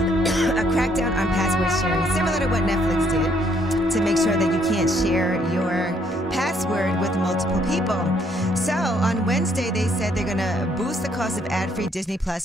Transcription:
Already playing: synth drone F#2 F#3, horsehead fiddle E4
1.03 horsehead fiddle F#4
2.34 horsehead fiddle E4
3.65 horsehead fiddle E4
4.94 horsehead fiddle B3
6.23 horsehead fiddle C#4 E4
7.55 horsehead fiddle B3
8.16 horsehead fiddle B3 C#4

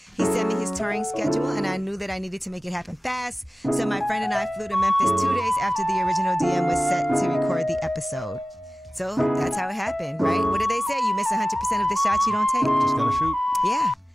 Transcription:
0.19 grand piano F#3 C#4 E4 G#4 A4
0.79 grand piano G#4 E5
0.91 grand piano A4 F#5
1.14 grand piano E4 C#5
1.24 grand piano D3 C4 E4 F4 A4
3.64 grand piano C#3 B3 D#4 E4 G#4
4.00 grand piano G#5
4.23 grand piano F#5
4.35 grand piano E5
4.72 flute C#6
5.02 grand piano F#2 A3 C#4 E4 G#4
5.40 flute B5
5.76 flute A5
6.40 grand piano D3 C4 F4 F#4 A4, flute F5
7.09 grand piano C#3 B3 D#4 E4 G#4
7.34 flute D#5
9.17 grand piano C#3 B3 D#4 E4 G#4
9.52 grand piano G#5
9.87 grand piano E5
10.19 grand piano F#2 A3 C#4 E4 G#4, flute C#6
10.87 flute A#5
10.91 flute B5
11.26 flute A5
11.56 flute A#5
11.61 flute B5
11.96 flute C#6
12.30 flute C6
12.62 grand piano C#3 B3 D#4 E4 G#4
12.66 flute C6
12.99 flute C#6
13.33 flute B5

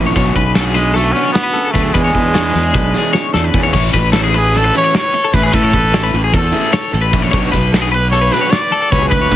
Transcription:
Already playing: fingered electric bass A#1, clean electric guitar A2 A3 C#4 E4, overdriven electric guitar E3 A3 C#4 E4
0.07 clean electric guitar C#5
0.15 fingered electric bass B1, clean electric guitar B2 C#4 C#5, overdriven electric guitar F#3 B3 D4 F#4, kick, closed hi-hat
0.35 fingered electric bass B1, clean electric guitar F#4 B4, muted overdriven electric guitar stroke, kick, closed hi-hat
0.55 overdriven electric guitar F#3 B3 D4 F#4, clean electric guitar C#4 A4, snare, closed hi-hat
0.65 clean electric guitar G#4
0.74 clean electric guitar D3 B4, trumpet G#3, muted overdriven electric guitar stroke, snare, closed hi-hat
0.94 trumpet A3, clean electric guitar F#4 A4, muted overdriven electric guitar stroke, snare, closed hi-hat
1.03 clean electric guitar B4
1.12 clean electric guitar B2, overdriven electric guitar B3 D4 F#4, trumpet C#4, closed hi-hat
1.16 overdriven electric guitar F#3
1.23 clean electric guitar C#5
1.32 clean electric guitar B2, trumpet B3, muted overdriven electric guitar stroke, snare, closed hi-hat
1.43 clean electric guitar B4
1.53 clean electric guitar C#3 A4, muted overdriven electric guitar stroke, closed hi-hat
1.64 clean electric guitar A4
1.71 overdriven electric guitar F#3 B3 D4 F#4, trumpet A3, clean electric guitar B4, kick
1.75 fingered electric bass D2, clean electric guitar D3, closed hi-hat
1.83 clean electric guitar G#4
1.93 fingered electric bass E2, clean electric guitar E2 G#3 C#4 B4, overdriven electric guitar E3 B3 D4 G#4, trumpet G#3, kick, closed hi-hat
1.98 clean electric guitar D4 G#4
2.04 clean electric guitar C#5
2.14 fingered electric bass E2, clean electric guitar D4 B4, muted overdriven electric guitar stroke, kick, closed hi-hat
2.34 overdriven electric guitar E3 B3 D4 G#4, clean electric guitar C#4 C#5, snare, closed hi-hat
2.43 clean electric guitar B4
2.54 fingered electric bass E2, clean electric guitar G#3, muted overdriven electric guitar stroke, snare, closed hi-hat
2.63 clean electric guitar G#4
2.74 fingered electric bass B1, clean electric guitar D4 B4, muted overdriven electric guitar stroke, kick, snare, closed hi-hat
2.94 clean electric guitar E2 G#4, overdriven electric guitar E3 B3 D4 G#4, snare, closed hi-hat
3.13 clean electric guitar C#4 C#5, muted overdriven electric guitar stroke, snare
3.34 fingered electric bass E2, clean electric guitar D4 A4, muted overdriven electric guitar stroke, snare
3.44 clean electric guitar B4
3.54 fingered electric bass E2, clean electric guitar E2 C#4, overdriven electric guitar E3 B3 D4 G#4, kick
3.63 clean electric guitar C#5
3.73 fingered electric bass A1, overdriven electric guitar E3 A3 C#4 E4, clean electric guitar C#5, kick, crash
3.93 fingered electric bass A1, clean electric guitar B4, muted overdriven electric guitar stroke, kick, snare, ride
4.12 overdriven electric guitar E3 A3 C#4 E4, clean electric guitar A4, snare, ride
4.24 clean electric guitar G#4
4.34 trumpet G#4, clean electric guitar B4, muted overdriven electric guitar stroke, ride
4.54 clean electric guitar A4, trumpet A4, muted overdriven electric guitar stroke, snare, ride
4.64 clean electric guitar B4
4.74 overdriven electric guitar E3 A3 C#4 E4, trumpet C#5, ride
4.84 clean electric guitar C#5
4.94 trumpet C#5, muted overdriven electric guitar stroke, snare, ride
5.04 clean electric guitar B4
5.13 clean electric guitar A4, muted overdriven electric guitar stroke, ride
5.25 clean electric guitar A4
5.33 fingered electric bass A1, overdriven electric guitar E3 A3 C#4 E4, clean electric guitar B4, trumpet B4, kick, ride
5.43 clean electric guitar G#4, trumpet B4
5.52 fingered electric bass A2, overdriven electric guitar E3 A3 C#4 E4, trumpet A4, clean electric guitar B4, kick, ride
5.63 clean electric guitar C#5
5.73 fingered electric bass A1, clean electric guitar B4, muted overdriven electric guitar stroke, kick, ride
5.93 overdriven electric guitar E3 A3 C#4 E4, clean electric guitar C#5, snare, ride
6.03 clean electric guitar B4
6.13 fingered electric bass A1, muted overdriven electric guitar stroke, ride
6.24 clean electric guitar G#4
6.33 fingered electric bass E2, clean electric guitar A4, trumpet A4, muted overdriven electric guitar stroke, kick, ride
6.52 overdriven electric guitar E3 A3 C#4 E4, clean electric guitar G#4, ride
6.73 clean electric guitar C#5, muted overdriven electric guitar stroke, snare, ride
6.92 fingered electric bass A1, clean electric guitar A4, muted overdriven electric guitar stroke, ride
7.01 clean electric guitar B4
7.13 fingered electric bass A#1, overdriven electric guitar E3 A3 C#4 E4, kick, ride
7.22 clean electric guitar C#5
7.31 fingered electric bass B1, overdriven electric guitar B2 F#3 B3 D4, clean electric guitar C#5, kick, ride
7.52 fingered electric bass B1, clean electric guitar B4, muted overdriven electric guitar stroke, kick, snare, ride
7.72 overdriven electric guitar B2 F#3 B3 D4, clean electric guitar A4, snare, ride
7.82 clean electric guitar G#4
7.92 clean electric guitar B4, trumpet B4, muted overdriven electric guitar stroke, ride
8.11 clean electric guitar A4, trumpet C#5, muted overdriven electric guitar stroke, ride
8.21 clean electric guitar B4
8.31 overdriven electric guitar B2 F#3 B3 D4, trumpet B4, snare, ride
8.41 clean electric guitar C#5
8.51 trumpet D5, muted overdriven electric guitar stroke, snare, ride
8.62 clean electric guitar B4
8.71 clean electric guitar A4, muted overdriven electric guitar stroke, ride
8.82 clean electric guitar A4
8.91 fingered electric bass C#2, overdriven electric guitar B2 F#3 B3 D4, clean electric guitar B4, trumpet C#5, kick, ride
9.02 clean electric guitar G#4
9.09 fingered electric bass D2, overdriven electric guitar D3 F#3 A3 D4, trumpet B4, clean electric guitar B4, kick, ride
9.21 clean electric guitar C#5
9.31 fingered electric bass D2, clean electric guitar B4, muted overdriven electric guitar stroke, kick, snare, ride

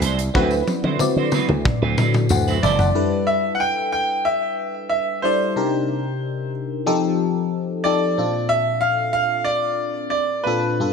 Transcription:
Already playing: fm electric piano C4 E4 F#4 D5
0.01 slap bass C2, clean electric guitar F#3 C4 E4 C5, closed hi-hat, tambourine
0.19 muted clean electric guitar stroke, closed hi-hat, tambourine
0.34 slap bass D2, clean electric guitar F#3 C4 E4 B4, fm electric piano C4 E4 F#4 B4, kick, high tom
0.51 muted clean electric guitar stroke, tambourine
0.68 muted clean electric guitar stroke, high tom, tambourine
0.84 slap bass D3, clean electric guitar F#3 C4 E4 C5, high tom
0.99 fm electric piano C4 E4 F#4 D5, muted slap bass stroke, mid tom, tambourine
1.16 slap bass D3, clean electric guitar F#3 C4 E4 C5
1.32 clean electric guitar F#3 C4 E4 B4, mid tom, tambourine
1.49 slap bass D2, muted clean electric guitar stroke, mid tom
1.65 muted clean electric guitar stroke, kick, mid tom
1.82 slap bass D2, clean electric guitar F#3 C4 E4 B4
1.98 slap bass D3, clean electric guitar F#3 C4 E4 B4, mid tom, tambourine
2.14 muted clean electric guitar stroke, mid tom, tambourine
2.29 slap bass D2, fm electric piano C5 F#5, muted clean electric guitar stroke, floor tom, tambourine
2.48 clean electric guitar F#3 C4 E4 B4, tambourine
2.63 slap bass F#1, clean electric guitar F#3 C4 E4 C5, grand piano D5, fm electric piano E5 A5, floor tom, tambourine
2.79 fm electric piano C5 F#5, muted clean electric guitar stroke, floor tom, tambourine
2.95 fm electric piano G3 D4 E4 A4 B4
3.27 grand piano E5
3.55 grand piano F#5
3.60 grand piano G5
3.92 grand piano G5
4.25 grand piano E5
4.89 grand piano E5
5.22 fm electric piano G3 D4 E4 A4 D5, grand piano C5
5.56 fm electric piano C3 D4 D#4 G4 A#4
6.86 fm electric piano F3 C4 D#4 G4 A4
7.84 fm electric piano F3 C4 D#4 G4 A4, grand piano D5
8.18 fm electric piano A#2 C4 D4 F4 A4
8.49 grand piano E5
8.81 grand piano F5
9.13 grand piano F5
9.44 grand piano D5
10.10 grand piano D5
10.44 fm electric piano A#2 C4 D4 F4 A4, grand piano B4
10.80 fm electric piano G2 B3 D4 F4 A4

